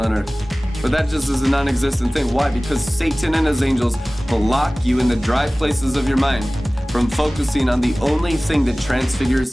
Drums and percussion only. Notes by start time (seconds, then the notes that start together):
0.03 kick, closed hi-hat, shaker
0.16 closed hi-hat
0.27 open hi-hat, cowbell, shaker
0.40 snare, closed hi-hat
0.50 kick, snare, clap, closed hi-hat, low conga, shaker
0.63 closed hi-hat, cowbell, low conga
0.75 open hi-hat, shaker
0.87 closed hi-hat
0.98 kick, closed hi-hat, open hi-hat, cowbell
1.11 closed hi-hat
1.22 open hi-hat, shaker
1.34 closed hi-hat, cowbell
1.45 kick, snare, clap, closed hi-hat, shaker
1.58 snare, closed hi-hat
1.69 kick, snare, open hi-hat, cowbell, shaker
1.81 closed hi-hat
1.92 kick, closed hi-hat, shaker
2.05 closed hi-hat, cowbell
2.16 open hi-hat, shaker
2.28 snare, closed hi-hat
2.40 kick, snare, clap, closed hi-hat, cowbell, low conga, shaker
2.52 closed hi-hat, low conga
2.64 open hi-hat, shaker
2.75 snare, closed hi-hat, cowbell
2.87 kick, closed hi-hat, shaker
2.99 closed hi-hat
3.11 snare, open hi-hat, cowbell, shaker
3.23 snare, closed hi-hat
3.35 kick, snare, clap, closed hi-hat, shaker
3.47 snare, closed hi-hat, cowbell
3.58 kick, snare, open hi-hat, shaker
3.70 closed hi-hat
3.82 kick, closed hi-hat, shaker
3.94 closed hi-hat, cowbell
4.05 snare, open hi-hat, shaker
4.18 snare, closed hi-hat
4.29 kick, snare, clap, closed hi-hat, cowbell, low conga, shaker
4.41 closed hi-hat, low conga
4.53 open hi-hat, shaker
4.65 closed hi-hat, cowbell
4.76 kick, closed hi-hat, open hi-hat
4.89 closed hi-hat
5.00 snare, open hi-hat, cowbell, shaker
5.12 closed hi-hat
5.24 kick, snare, clap, closed hi-hat, shaker
5.35 snare, closed hi-hat, cowbell
5.47 kick, snare, open hi-hat, shaker
5.59 closed hi-hat
5.71 kick, closed hi-hat, cowbell, shaker
5.83 closed hi-hat
5.94 snare, open hi-hat, shaker
6.07 snare, closed hi-hat, cowbell
6.18 kick, snare, clap, closed hi-hat, low conga, shaker
6.30 closed hi-hat, low conga
6.42 open hi-hat, cowbell, shaker
6.54 snare, closed hi-hat
6.65 kick, closed hi-hat, shaker
6.77 closed hi-hat, cowbell
6.89 snare, open hi-hat, shaker
7.01 snare, closed hi-hat
7.12 kick, snare, clap, closed hi-hat, cowbell, shaker
7.25 snare, closed hi-hat
7.35 kick, snare, open hi-hat, shaker
7.48 closed hi-hat, cowbell
7.59 kick, closed hi-hat, shaker
7.72 closed hi-hat
7.83 snare, open hi-hat, cowbell, shaker
7.95 snare, closed hi-hat
8.07 kick, snare, clap, closed hi-hat, low conga, shaker
8.19 closed hi-hat, cowbell, low conga
8.30 open hi-hat, shaker
8.43 closed hi-hat
8.54 kick, closed hi-hat, open hi-hat, cowbell
8.66 closed hi-hat
8.78 snare, open hi-hat, shaker
8.90 closed hi-hat, cowbell
9.01 kick, snare, clap, closed hi-hat, shaker
9.14 snare, closed hi-hat
9.25 kick, snare, open hi-hat, cowbell, shaker
9.37 closed hi-hat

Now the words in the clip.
on earth. But that just is a non existent thing. Why? Because Satan and his angels block you in the dry places of your mind from focusing on the only thing that transfigures